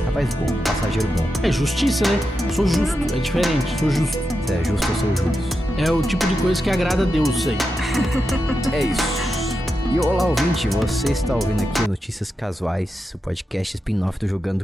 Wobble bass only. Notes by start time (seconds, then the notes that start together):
Already playing: E1
0.83 F#1
1.00 E1
1.62 B1
2.74 E1
3.61 F#1
3.78 E1
4.40 B1
5.52 E1
6.38 F#1
6.56 E1
7.18 B1
8.29 E1
9.15 F#1
9.33 E1
9.95 B1
11.06 E1